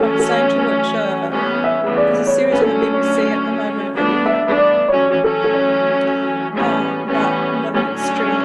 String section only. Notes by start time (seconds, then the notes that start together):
0.00 E3 F#3 A3 C#4
1.32 A2 E3 G3 B3 C#4
1.84 A2 C#3 E3 G3 B3
2.51 A2 E3 G3 B3 C#4
2.62 D3 F#3 A3 C#4
3.93 G2 E3 A3 B3 D4
4.45 G2 E3 A3 B3 D4
4.91 E3 F#3 A3 C#4
5.10 E3 F#3 A3 C#4
5.22 E3 F#3 A3 C#4
6.54 A2 E3 G3 B3 C#4
7.06 A2 E3 G3 B3 C#4
7.72 A2 E3 G3 B3 C#4
7.84 D3 F#3 A3 C#4